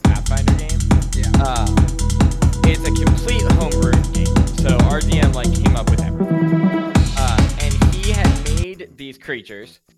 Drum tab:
CC |----------------|----------------|----------------|----------------|
RD |----------------|----------------|----------------|----------------|
HH |xxxxxxxxxxxxxxxx|xxxxxxxxxxxxxxxx|xxxxxxxxxxxxxxxx|xxxxxxxx--------|
SD |----------------|----------------|----------------|----------------|
BD |o---o---o---o---|o---o-o-o---o---|o---o---o---o---|o---o-o---------|

CC |x---------------|
RD |x-xxx-x-xxx-x-x-|
HH |xxoxxxoxxxoxxxox|
SD |----o-------o---|
BD |o---o---o---o---|